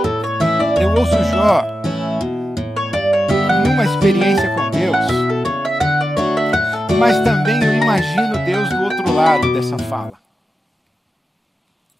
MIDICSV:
0, 0, Header, 1, 3, 480
1, 0, Start_track
1, 0, Key_signature, 2, "major"
1, 0, Tempo, 361011
1, 56, Time_signature, 4, 2, 24, 8
1, 13433, End_track
2, 0, Start_track
2, 0, Title_t, "Mandolin"
2, 0, Program_c, 0, 25
2, 54, Note_on_c, 0, 69, 82
2, 309, Note_off_c, 0, 69, 0
2, 314, Note_on_c, 0, 73, 81
2, 526, Note_off_c, 0, 73, 0
2, 541, Note_on_c, 0, 76, 94
2, 795, Note_off_c, 0, 76, 0
2, 798, Note_on_c, 0, 74, 94
2, 1008, Note_off_c, 0, 74, 0
2, 1016, Note_on_c, 0, 73, 84
2, 1272, Note_off_c, 0, 73, 0
2, 1277, Note_on_c, 0, 74, 86
2, 1488, Note_off_c, 0, 74, 0
2, 1498, Note_on_c, 0, 76, 77
2, 1747, Note_off_c, 0, 76, 0
2, 1763, Note_on_c, 0, 76, 87
2, 2883, Note_off_c, 0, 76, 0
2, 3676, Note_on_c, 0, 73, 99
2, 3886, Note_off_c, 0, 73, 0
2, 3902, Note_on_c, 0, 74, 98
2, 4154, Note_off_c, 0, 74, 0
2, 4163, Note_on_c, 0, 73, 91
2, 4369, Note_off_c, 0, 73, 0
2, 4380, Note_on_c, 0, 76, 88
2, 4633, Note_off_c, 0, 76, 0
2, 4645, Note_on_c, 0, 78, 110
2, 4850, Note_off_c, 0, 78, 0
2, 4858, Note_on_c, 0, 79, 96
2, 5112, Note_off_c, 0, 79, 0
2, 5124, Note_on_c, 0, 71, 86
2, 5329, Note_off_c, 0, 71, 0
2, 5340, Note_on_c, 0, 74, 76
2, 5592, Note_off_c, 0, 74, 0
2, 5601, Note_on_c, 0, 79, 103
2, 5807, Note_off_c, 0, 79, 0
2, 5817, Note_on_c, 0, 81, 106
2, 6071, Note_off_c, 0, 81, 0
2, 6083, Note_on_c, 0, 73, 90
2, 6210, Note_off_c, 0, 73, 0
2, 6561, Note_on_c, 0, 78, 95
2, 6765, Note_off_c, 0, 78, 0
2, 6771, Note_on_c, 0, 76, 89
2, 7027, Note_off_c, 0, 76, 0
2, 7041, Note_on_c, 0, 69, 69
2, 7239, Note_off_c, 0, 69, 0
2, 7244, Note_on_c, 0, 73, 82
2, 7503, Note_off_c, 0, 73, 0
2, 7511, Note_on_c, 0, 76, 92
2, 7711, Note_off_c, 0, 76, 0
2, 7716, Note_on_c, 0, 78, 105
2, 7979, Note_off_c, 0, 78, 0
2, 7985, Note_on_c, 0, 74, 85
2, 8192, Note_off_c, 0, 74, 0
2, 8198, Note_on_c, 0, 73, 82
2, 8460, Note_off_c, 0, 73, 0
2, 8468, Note_on_c, 0, 76, 99
2, 8678, Note_off_c, 0, 76, 0
2, 8684, Note_on_c, 0, 78, 111
2, 8943, Note_off_c, 0, 78, 0
2, 8948, Note_on_c, 0, 69, 80
2, 9157, Note_off_c, 0, 69, 0
2, 9162, Note_on_c, 0, 74, 91
2, 9422, Note_off_c, 0, 74, 0
2, 9432, Note_on_c, 0, 78, 96
2, 9635, Note_off_c, 0, 78, 0
2, 9651, Note_on_c, 0, 78, 97
2, 9902, Note_off_c, 0, 78, 0
2, 9907, Note_on_c, 0, 79, 87
2, 10119, Note_off_c, 0, 79, 0
2, 10124, Note_on_c, 0, 81, 89
2, 10383, Note_off_c, 0, 81, 0
2, 10391, Note_on_c, 0, 82, 111
2, 10598, Note_off_c, 0, 82, 0
2, 10604, Note_on_c, 0, 81, 98
2, 10863, Note_off_c, 0, 81, 0
2, 10872, Note_on_c, 0, 78, 100
2, 11080, Note_off_c, 0, 78, 0
2, 11086, Note_on_c, 0, 76, 81
2, 11345, Note_off_c, 0, 76, 0
2, 11351, Note_on_c, 0, 79, 105
2, 11562, Note_off_c, 0, 79, 0
2, 11574, Note_on_c, 0, 78, 91
2, 11829, Note_off_c, 0, 78, 0
2, 11837, Note_on_c, 0, 79, 95
2, 12045, Note_off_c, 0, 79, 0
2, 12054, Note_on_c, 0, 81, 89
2, 12307, Note_off_c, 0, 81, 0
2, 12313, Note_on_c, 0, 83, 111
2, 12523, Note_off_c, 0, 83, 0
2, 12536, Note_on_c, 0, 86, 101
2, 13333, Note_off_c, 0, 86, 0
2, 13433, End_track
3, 0, Start_track
3, 0, Title_t, "Steel-string acoustic guitar"
3, 0, Program_c, 1, 25
3, 55, Note_on_c, 1, 45, 91
3, 532, Note_on_c, 1, 52, 84
3, 540, Note_on_c, 1, 57, 85
3, 550, Note_on_c, 1, 61, 88
3, 558, Note_on_c, 1, 64, 83
3, 771, Note_off_c, 1, 64, 0
3, 786, Note_on_c, 1, 64, 66
3, 788, Note_off_c, 1, 52, 0
3, 792, Note_off_c, 1, 57, 0
3, 797, Note_off_c, 1, 61, 0
3, 813, Note_on_c, 1, 61, 51
3, 972, Note_off_c, 1, 45, 0
3, 1000, Note_off_c, 1, 64, 0
3, 1008, Note_on_c, 1, 40, 93
3, 1013, Note_off_c, 1, 61, 0
3, 1480, Note_on_c, 1, 52, 87
3, 1492, Note_on_c, 1, 57, 89
3, 1500, Note_on_c, 1, 61, 86
3, 1507, Note_on_c, 1, 64, 102
3, 1929, Note_off_c, 1, 40, 0
3, 1946, Note_off_c, 1, 52, 0
3, 1952, Note_off_c, 1, 57, 0
3, 1956, Note_off_c, 1, 61, 0
3, 1959, Note_off_c, 1, 64, 0
3, 1974, Note_on_c, 1, 45, 85
3, 2445, Note_on_c, 1, 52, 85
3, 2458, Note_on_c, 1, 57, 84
3, 2466, Note_on_c, 1, 61, 85
3, 2471, Note_on_c, 1, 64, 90
3, 2891, Note_off_c, 1, 45, 0
3, 2908, Note_off_c, 1, 52, 0
3, 2915, Note_off_c, 1, 57, 0
3, 2919, Note_off_c, 1, 61, 0
3, 2921, Note_off_c, 1, 64, 0
3, 2934, Note_on_c, 1, 47, 90
3, 3392, Note_off_c, 1, 47, 0
3, 3413, Note_on_c, 1, 45, 86
3, 3872, Note_off_c, 1, 45, 0
3, 3896, Note_on_c, 1, 43, 84
3, 4366, Note_on_c, 1, 50, 88
3, 4375, Note_on_c, 1, 55, 88
3, 4385, Note_on_c, 1, 59, 98
3, 4396, Note_on_c, 1, 67, 95
3, 4811, Note_off_c, 1, 43, 0
3, 4827, Note_off_c, 1, 50, 0
3, 4832, Note_off_c, 1, 55, 0
3, 4837, Note_off_c, 1, 59, 0
3, 4842, Note_off_c, 1, 67, 0
3, 4852, Note_on_c, 1, 50, 101
3, 5313, Note_off_c, 1, 50, 0
3, 5329, Note_on_c, 1, 50, 81
3, 5338, Note_on_c, 1, 55, 98
3, 5347, Note_on_c, 1, 59, 92
3, 5356, Note_on_c, 1, 67, 96
3, 5788, Note_off_c, 1, 50, 0
3, 5793, Note_off_c, 1, 55, 0
3, 5797, Note_off_c, 1, 59, 0
3, 5802, Note_off_c, 1, 67, 0
3, 5818, Note_on_c, 1, 45, 93
3, 6281, Note_on_c, 1, 52, 80
3, 6292, Note_on_c, 1, 57, 89
3, 6299, Note_on_c, 1, 61, 91
3, 6308, Note_on_c, 1, 64, 89
3, 6730, Note_off_c, 1, 45, 0
3, 6744, Note_off_c, 1, 52, 0
3, 6749, Note_off_c, 1, 57, 0
3, 6753, Note_off_c, 1, 61, 0
3, 6757, Note_off_c, 1, 64, 0
3, 6760, Note_on_c, 1, 47, 99
3, 7223, Note_off_c, 1, 47, 0
3, 7251, Note_on_c, 1, 49, 90
3, 7708, Note_off_c, 1, 49, 0
3, 7724, Note_on_c, 1, 50, 96
3, 8184, Note_off_c, 1, 50, 0
3, 8200, Note_on_c, 1, 50, 83
3, 8212, Note_on_c, 1, 57, 85
3, 8218, Note_on_c, 1, 62, 96
3, 8229, Note_on_c, 1, 66, 90
3, 8663, Note_off_c, 1, 50, 0
3, 8669, Note_off_c, 1, 57, 0
3, 8672, Note_off_c, 1, 62, 0
3, 8677, Note_off_c, 1, 66, 0
3, 8690, Note_on_c, 1, 45, 95
3, 9156, Note_on_c, 1, 50, 89
3, 9166, Note_on_c, 1, 57, 88
3, 9175, Note_on_c, 1, 62, 81
3, 9181, Note_on_c, 1, 66, 101
3, 9606, Note_off_c, 1, 45, 0
3, 9621, Note_off_c, 1, 50, 0
3, 9626, Note_off_c, 1, 57, 0
3, 9630, Note_off_c, 1, 62, 0
3, 9634, Note_off_c, 1, 66, 0
3, 9644, Note_on_c, 1, 50, 89
3, 10096, Note_off_c, 1, 50, 0
3, 10112, Note_on_c, 1, 50, 81
3, 10121, Note_on_c, 1, 57, 78
3, 10128, Note_on_c, 1, 62, 94
3, 10138, Note_on_c, 1, 66, 91
3, 10579, Note_off_c, 1, 50, 0
3, 10583, Note_off_c, 1, 57, 0
3, 10587, Note_off_c, 1, 62, 0
3, 10593, Note_off_c, 1, 66, 0
3, 10605, Note_on_c, 1, 50, 92
3, 11066, Note_off_c, 1, 50, 0
3, 11091, Note_on_c, 1, 49, 82
3, 11549, Note_off_c, 1, 49, 0
3, 11573, Note_on_c, 1, 47, 85
3, 12044, Note_on_c, 1, 50, 82
3, 12057, Note_on_c, 1, 59, 87
3, 12065, Note_on_c, 1, 62, 97
3, 12071, Note_on_c, 1, 66, 96
3, 12489, Note_off_c, 1, 47, 0
3, 12506, Note_off_c, 1, 50, 0
3, 12513, Note_off_c, 1, 59, 0
3, 12517, Note_off_c, 1, 62, 0
3, 12520, Note_off_c, 1, 66, 0
3, 12531, Note_on_c, 1, 47, 90
3, 12990, Note_off_c, 1, 47, 0
3, 13011, Note_on_c, 1, 45, 87
3, 13433, Note_off_c, 1, 45, 0
3, 13433, End_track
0, 0, End_of_file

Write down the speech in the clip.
eu ouço Jó numa experiência com Deus, mas também eu imagino Deus do outro lado dessa fala.